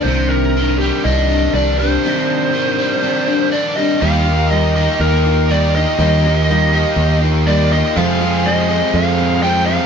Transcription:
0.03 C2 C3 C5
0.08 D#3 C4 D4 G4
0.29 A#4
0.54 D#3 C4 D4 G4
0.79 G3 G4
1.04 C2 D#3 C4 D4 G4 D#5
1.29 D#3 C4 D4 G4
1.53 C2 D#3 C4 D4 G4 D5
1.79 G3 D4 G4 C5
1.83 C4
2.04 C3 D#3 C4 D4 G4
2.52 D#3 C4 D4 G4
2.78 G3
3.01 D#3 C4 D4 G4
3.26 D#3 C4 D4 G4
3.51 D#3 C4 D4 G4 D5
3.76 G3 C4 D4 G4 D#5
4.00 D#2 D#3 G3 A#3 D#4 F4 G4 D#5 F5 A#5
4.25 A#3 D#4 F4
4.50 G3 A#3 D#4 F4 D#5
4.75 D#3 A#3 D#4 G4
5.00 D#2 A#4
5.25 A#3 D#4 F4
5.49 D#3 G3 A#3 D#4 F4 D5
5.53 G4
5.75 A#3 D#4 F4 D#5
5.99 D#2 D#3 G3 A#3 D#4 F4 G4 C6
6.25 A#3 D#4 F4
6.49 G3 A#3 D#4 F4
6.73 D#3 A#3 D#4 G4
6.96 D#2
7.22 A#3 D#4 F4
7.46 D#3 G3 A#3 D#4 F4 D5
7.50 G4
7.71 A#3 D#4 F4 D#5
7.95 F2 C3 F3 G#3 C4 F4 G#4 C5 F5
8.21 F3 G#3 C4 F4
8.45 F3 G#3 C4 F4 D#5
8.69 F2 C3 F3 G#3 C4 G#4
8.94 F2 F5
9.18 F3 G#3 C4 F4
9.42 F2 C3 F3 G#3 C4 F4 G5
9.46 G#4
9.66 G#3 C4 F4 F5
9.71 F3

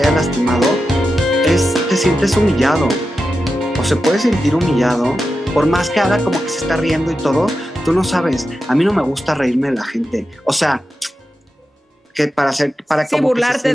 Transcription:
Already playing: A#4
0.03 F#1 F#3 C#4 F4 G#4 A#4, kick, closed hi-hat
0.19 closed hi-hat
0.32 muted clean electric guitar stroke, closed hi-hat
0.46 F1 C#4 F4 A#4, closed hi-hat
0.61 C#4 F4 G#4 C5, snare, clap
0.75 muted clean electric guitar stroke
0.89 F1 C#4 F4 G#4 A#4 C5, kick, closed hi-hat
1.04 muted clean electric guitar stroke, closed hi-hat
1.18 C5, muted clean electric guitar stroke, kick, closed hi-hat
1.32 C#4 F4 A#4, closed hi-hat
1.46 F#1 C#4 F4 G#4 A#4, closed hi-hat
1.61 muted clean electric guitar stroke, closed hi-hat
1.75 muted clean electric guitar stroke, snare, clap
1.90 C#4 F4 C5
2.04 C#2 C#4 F4 G#4 A#4, closed hi-hat
2.18 muted clean electric guitar stroke, closed hi-hat
2.32 F#1 C#4 F4 A#4, kick, closed hi-hat
2.47 closed hi-hat
2.61 C#4 F4 G#4 A#4, muted clean electric guitar stroke, closed hi-hat
2.75 F1 C#4 F4 A#4, closed hi-hat
2.90 snare, clap
3.04 muted clean electric guitar stroke
3.18 F1 C#4 F4 C5, kick, closed hi-hat
3.32 muted clean electric guitar stroke, closed hi-hat
3.46 C#4 F4 G#4 C5, muted clean electric guitar stroke, kick, closed hi-hat
3.61 C#4 F4 A#4, closed hi-hat
3.75 F#1 C#4 F4 A#4, kick, closed hi-hat
3.90 muted clean electric guitar stroke, closed hi-hat
4.04 muted clean electric guitar stroke, snare, clap
4.18 C#4 F4 C5, closed hi-hat
4.33 G#1 C#4 F4 A#4, kick, open hi-hat
4.47 G#4 A#4, muted clean electric guitar stroke, closed hi-hat
4.61 C#2 C#3 C4 D#4 F4 A#4, kick, closed hi-hat
4.89 muted clean electric guitar stroke, closed hi-hat
5.04 A#1 C4 F4 A#4, closed hi-hat
5.18 C4 D#4 F4 G#4 A#4, snare, clap
5.32 muted clean electric guitar stroke
5.46 G#1 C4 D#4 F4 A#4 C5, kick, closed hi-hat
5.61 muted clean electric guitar stroke, closed hi-hat
5.75 C5, muted clean electric guitar stroke, kick, closed hi-hat
5.89 C4 F4 A#4, closed hi-hat
6.04 A#1 C4 D#4 F4 A#4, closed hi-hat
6.18 muted clean electric guitar stroke, closed hi-hat
6.32 muted clean electric guitar stroke, snare, clap
6.46 C4 F4 C5, closed hi-hat
6.61 G#1 C4 D#4 F4 A#4 C#5, closed hi-hat
6.75 muted clean electric guitar stroke, closed hi-hat
6.89 C#2 C4 F4 A#4, kick, closed hi-hat
7.18 C4 D#4 F4 A#4, muted clean electric guitar stroke, closed hi-hat
7.32 A#1 C4 F4 A#4, closed hi-hat
7.48 snare, clap
7.61 muted clean electric guitar stroke
7.75 G#1 C4 F4 C5, kick, closed hi-hat
7.90 muted clean electric guitar stroke, closed hi-hat
8.04 C4 D#4 F4 A#4, muted clean electric guitar stroke, kick, closed hi-hat
8.18 C4 F4 A#4
8.32 A#1 C4 F4 A#4, kick, closed hi-hat
8.47 muted clean electric guitar stroke, closed hi-hat
8.61 C#5 D#5 A#5, muted clean electric guitar stroke, snare, clap
8.75 C4 F4 C5, closed hi-hat
8.90 C#2 C4 F4 A#4 C5 G#5, kick, closed hi-hat
9.04 G#4 F5, muted clean electric guitar stroke, closed hi-hat
9.18 F#1 F#3 C#4 F4 G#4 A#4, kick, closed hi-hat
9.33 closed hi-hat
9.47 muted clean electric guitar stroke, closed hi-hat
9.61 F1 C#4 F4 A#4, closed hi-hat
9.76 C#4 F4 G#4 A#4, snare, clap
9.90 muted clean electric guitar stroke
10.04 F1 C#4 F4 G#4 A#4 C5, kick, closed hi-hat
10.19 muted clean electric guitar stroke, closed hi-hat
10.33 C5, muted clean electric guitar stroke, kick, closed hi-hat
10.47 C#4 F4 A#4
10.61 F#1 C#4 F4 G#4 A#4, closed hi-hat
10.76 muted clean electric guitar stroke, closed hi-hat
10.90 C#5, muted clean electric guitar stroke, snare, clap
11.05 C#4 F4 C5
11.18 G#1 C#4 F4 G#4 A#4 C5, closed hi-hat
11.33 muted clean electric guitar stroke, closed hi-hat
11.47 C#2 C3 C#3 D#4 F4 C5 C#5, kick, closed hi-hat
11.62 closed hi-hat
11.75 D#4 F4 G#4 A#4, muted clean electric guitar stroke, closed hi-hat
11.82 C#5
11.90 A#1 D#4 F4 C5, closed hi-hat
12.05 snare, clap
12.19 muted clean electric guitar stroke
12.33 G#1 D#4 F4 C#5, kick, closed hi-hat
12.47 muted clean electric guitar stroke, closed hi-hat
12.61 D#4 F4 G#4 C#5, muted clean electric guitar stroke, kick, closed hi-hat
12.75 D#4 F4 C5
12.90 C#2 D#4 F4 C5 D#5, kick, closed hi-hat
13.04 muted clean electric guitar stroke, closed hi-hat
13.18 F5, muted clean electric guitar stroke, snare, clap
13.32 C#3, muted clean electric guitar stroke, closed hi-hat
13.46 D#4 F4 C5 G#5, kick, open hi-hat
13.61 G#1 D#4 F4 G#4 C5, closed hi-hat

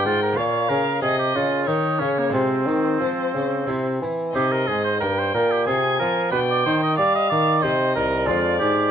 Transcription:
Already playing: C4 F4 G5
0.05 G#2 F4
0.23 A#4
0.33 A#3 F4
0.37 A#2 C#5 F5
0.69 C#3 A#4
1.02 C3 G#4 D#5
1.19 G4
1.35 C#3 F4
1.67 D#3 D#4 C#5
1.99 C#3 C#4
2.18 A#3
2.29 G#3 C4 F4 C5
2.33 C3 C4
2.67 D#3
3.00 F3
3.34 C#3
3.67 C3 C4 E4
4.02 E3
4.33 C3 C4 D#4 G4 D#5
4.52 A#4
4.67 G#2 G#4
4.84 C5
5.01 G2 A#4 G5
5.19 C5
5.34 A#2 A#4
5.52 G4
5.66 C3 C4 F4 G#4 G#5
6.00 F3 A#4
6.31 B2 D4 G4 B4 G5
6.51 D5
6.66 D#3 C5
6.83 D#5
6.97 G3 D5 F5
7.15 D#5
7.30 D#3 D5
7.62 C3 D#4 G4 C5 D#5
7.95 C2 A#4
8.25 G#3 D4 F4 D5
8.29 F2
8.59 G#2 G4

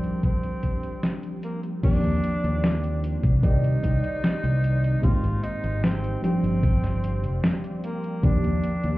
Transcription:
Already playing: F3 G3 C4 D4 G4
0.04 closed hi-hat
0.23 C4, kick, closed hi-hat
0.43 closed hi-hat
0.63 kick, closed hi-hat
0.83 closed hi-hat
1.03 snare, closed hi-hat
1.23 closed hi-hat
1.43 A#3, closed hi-hat
1.63 closed hi-hat
1.82 D#2 F3 A#3 C4 D4 F4 G4 C5 D5 G5, kick, closed hi-hat, crash
2.04 D#2, closed hi-hat
2.24 closed hi-hat
2.44 D#2, closed hi-hat
2.64 snare, closed hi-hat
2.84 closed hi-hat
3.04 closed hi-hat
3.23 C2, kick, closed hi-hat
3.42 D#3 A#3 C4 D#4 G4 D5 A#5, kick, closed hi-hat
3.64 closed hi-hat
3.83 C2, kick, closed hi-hat
4.04 closed hi-hat
4.24 snare, closed hi-hat
4.44 C2, closed hi-hat
4.64 closed hi-hat
4.84 closed hi-hat
5.02 G#1 G#3 A#3 C4 D#4 F4 G4 G5, kick, closed hi-hat
5.24 G#1, closed hi-hat
5.43 D#4, closed hi-hat
5.64 G#1, closed hi-hat
5.84 C4, snare, closed hi-hat
6.04 closed hi-hat
6.22 F3 G3 C4 D4 G4 D5 F5 C6, closed hi-hat
6.43 G1, closed hi-hat
6.63 kick, closed hi-hat
6.84 snare, closed hi-hat
7.04 closed hi-hat
7.24 F1, closed hi-hat
7.44 snare, closed hi-hat
7.64 closed hi-hat
7.84 A#3, closed hi-hat
8.04 closed hi-hat
8.23 D#2 F3 A#3 C4 D4 G4 D5 C6, kick, closed hi-hat
8.44 D#2, closed hi-hat
8.64 closed hi-hat
8.84 D#2, closed hi-hat

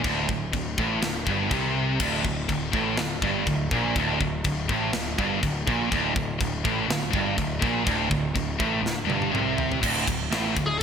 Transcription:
0.03 D1 D2, kick, china
0.27 D1 D2, kick
0.53 D1 D2, kick, china
0.78 A1 A2, kick
1.01 D1 D2, snare, china
1.26 G1 G2, kick
1.50 C2 C3, kick, china
2.00 D1 D2, kick, china, crash
2.24 D1 D2, kick
2.48 D1 D2, kick, china
2.72 A1 A2, kick
2.97 D1 D2, snare, china
3.22 G1 G2, kick
3.45 D1 D2, kick, china
3.71 A#1 A#2, kick
3.96 D1 D2, kick, china
4.20 D1 D2, kick
4.44 D1 D2, kick, china
4.68 A1 A2, kick
4.93 D1 D2, snare, china
5.18 G1 G2, kick
5.43 D1 D2, kick, china
5.67 A#1 A#2, kick
5.91 D1 D2, kick, china
6.15 D1 D2, kick
6.38 D1 D2, kick, china
6.65 A1 A2, kick
6.88 D1 D2, snare, china
7.11 G1 G2, kick
7.15 G2
7.36 D1 D2, kick, china
7.59 A#1 A#2, kick
7.84 D1 D2, kick, china
8.09 D1 D2, kick
8.34 D1 D2, kick, china
8.58 A1 A2, kick
8.83 D1 D2, snare
9.05 G2
9.09 G1, high tom
9.22 high tom
9.31 C2 C3, mid tom
9.58 floor tom
9.72 floor tom
9.82 D1 D2, kick, crash
10.06 D1 D2, kick, ride
10.31 A1 A2, snare, ride
10.56 D1 D2, kick, ride
10.67 G#4
10.78 A4

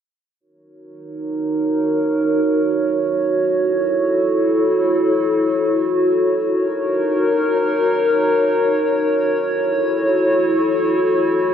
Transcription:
0.40 D#4 F#4 A#4 C#5
3.41 E4 A4
6.40 D#4 A#4 C#5
9.40 E4 F#4 A4

